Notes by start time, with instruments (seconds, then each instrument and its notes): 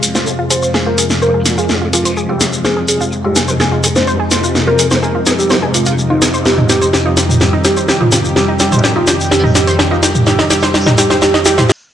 Already playing: synth drone F2 C3, analog synth pad C3 F3 G#3 F4
0.03 open hi-hat, shekere
0.15 synth pluck F4, synth bell C5, soft synth lead C5, snare, shekere
0.27 shekere
0.39 synth pluck F4
0.50 synth pluck G#4, soft synth lead C5, synth bell C5, open hi-hat, shekere
0.62 synth pluck C5, shekere
0.74 synth pluck G#4, snare, shekere
0.86 synth pluck F4, soft synth lead A#4, synth bell A#4
0.98 synth pluck G#4, open hi-hat, shekere
1.10 snare, shekere
1.22 soft synth lead A#4, synth bell A#4, synth pluck C5, shekere
1.34 synth pluck G#4
1.46 snare, open hi-hat, shekere
1.58 synth pluck F4, soft synth lead G#4, synth bell G#4, shekere
1.69 snare, shekere
1.82 synth pluck F4
1.93 soft synth lead F4, synth bell F4, synth pluck G#4, open hi-hat, shekere
2.05 synth pluck C5, open hi-hat, shekere
2.17 synth pluck G#4, shekere
2.29 synth pluck F4, soft synth lead G4, synth bell G4
2.41 synth pluck G#4, snare, open hi-hat, shekere
2.53 shekere
2.65 analog synth pad D#4, soft synth lead G#4, synth bell G#4, synth pluck C5, snare, shekere
2.77 synth pluck G#4
2.88 soft synth lead G#4, synth bell G#4, open hi-hat, shekere
3.01 synth pluck F4, shekere
3.12 shekere
3.24 synth pluck F4, soft synth lead G4, synth bell G4
3.36 synth pluck G#4, snare, open hi-hat, shekere
3.48 synth pluck C5, shekere
3.60 synth pluck G#4, soft synth lead G#4, synth bell G#4, snare, shekere
3.72 synth pluck F4
3.84 synth pluck G#4, open hi-hat, shekere
3.96 soft synth lead C5, synth bell C5, snare, shekere
4.07 synth pluck C5, shekere
4.20 synth pluck G#4
4.31 synth bell C5, soft synth lead C5, snare, open hi-hat, shekere
4.44 synth pluck F4, shekere
4.55 snare, shekere
4.67 synth pluck F4, soft synth lead A#4, synth bell A#4
4.79 synth pluck G#4, open hi-hat, shekere
4.91 synth pluck C5, snare, shekere
5.03 synth pluck G#4, soft synth lead A#4, synth bell A#4, shekere
5.15 synth pluck F4
5.26 synth pluck G#4, snare, open hi-hat, shekere
5.39 soft synth lead G4, synth bell G4, shekere
5.50 synth pluck C5, snare, shekere
5.63 synth pluck G#4
5.74 soft synth lead F4, synth bell F4, open hi-hat, shekere
5.85 synth pluck F4, open hi-hat, shekere
5.98 shekere
6.10 soft synth lead D#4, synth bell D#4, synth pluck F4
6.22 synth pluck G#4, snare, open hi-hat, shekere
6.34 synth pluck C5, shekere
6.45 analog synth pad F2 D#3 G3 G4, synth bell G4, soft synth lead G4, snare, shekere
6.58 synth pluck D#4, mid tom
6.69 synth pluck G4, soft synth lead G4, synth bell G4, snare, open hi-hat, shekere
6.82 synth pluck C5, shekere
6.93 synth pluck G4, snare, shekere
7.05 synth pluck D#4, synth bell F4, soft synth lead F4
7.17 synth pluck G4, snare, open hi-hat, shekere
7.29 mid tom, shekere
7.41 soft synth lead G4, synth bell G4, snare, shekere
7.53 synth pluck D#4
7.64 soft synth lead G4, synth bell G4, synth pluck G4, snare, open hi-hat, shekere
7.77 synth pluck C5, shekere
7.88 synth pluck G4, snare, shekere
8.01 synth pluck D#4, synth bell F4, soft synth lead F4, mid tom
8.12 synth pluck G4, snare, open hi-hat, shekere
8.25 shekere
8.36 soft synth lead G4, synth bell G4, snare, shekere
8.48 synth pluck D#4
8.60 soft synth lead G4, synth bell G4, synth pluck G4, snare, open hi-hat, shekere
8.72 synth pluck C5, mid tom, shekere
8.84 synth pluck G4, snare, shekere
8.96 synth pluck D#4, soft synth lead F4, synth bell F4
9.07 synth pluck G4, snare, open hi-hat, shekere
9.20 shekere
9.31 soft synth lead G4, synth bell G4, snare, shekere
9.44 synth pluck D#4, mid tom
9.55 soft synth lead G4, synth bell G4, synth pluck G4, snare, open hi-hat, shekere
9.67 synth pluck C5, open hi-hat, shekere
9.79 synth pluck G4, snare, shekere
9.91 synth pluck D#4, synth bell F4, soft synth lead F4
10.03 synth pluck G4, snare, open hi-hat, shekere
10.15 mid tom, shekere
10.26 soft synth lead G4, synth bell G4, snare, shekere
10.39 synth pluck D#4, snare
10.50 synth bell G4, soft synth lead G4, synth pluck G4, snare, open hi-hat, shekere
10.63 synth pluck C5, snare, shekere
10.74 synth bell G4, soft synth lead G4, snare, shekere
10.86 synth pluck D#4, snare, mid tom
10.98 soft synth lead G4, synth pluck G4, synth bell G4, snare, open hi-hat, shekere
11.10 synth pluck C5, snare, shekere
11.22 synth bell G4, soft synth lead G4, snare, shekere
11.34 synth pluck D#4, snare
11.45 synth pluck G4, soft synth lead G4, synth bell G4, snare, open hi-hat, shekere
11.58 synth pluck C5, snare, mid tom, shekere